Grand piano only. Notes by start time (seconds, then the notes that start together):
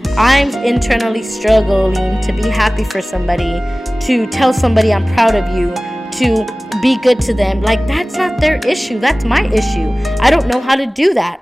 0.06 D#5
0.53 F5
1.96 F#5
2.43 D#5
3.39 F5
4.33 G5
5.29 F5
5.76 G#5
6.24 G#5
6.72 A#5
7.67 D#5
8.14 F5
9.57 G5
10.05 D#5